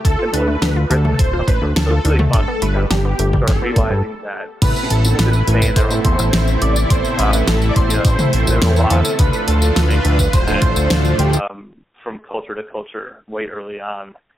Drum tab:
CC |----------------|----------------|x---------------|----------------|
HH |x-x-x-x-x-x-x-x-|x-x-x-x-x-x-----|x-x-x-x-x-x-x-x-|x-x-x-x-x-x-x-x-|
TB |----------------|----------------|xx-xxx-xxx-xxx-x|xx-xxx-xxx-xxx-x|
SD |----o-------o---|----o---o-------|----o-------o---|----o-------o---|
T2 |-------o-------o|-------o--------|o---------------|---------o------|
BD |o-------o-o-----|o------oo-o-----|o------oo-o-----|o-----o-o-------|

CC |----------------|
HH |x-x-x-x-x-x-x-x-|
TB |xx-xxx-xxx-xxx-x|
SD |----o-------o---|
T2 |o---------------|
BD |o------oo-o-----|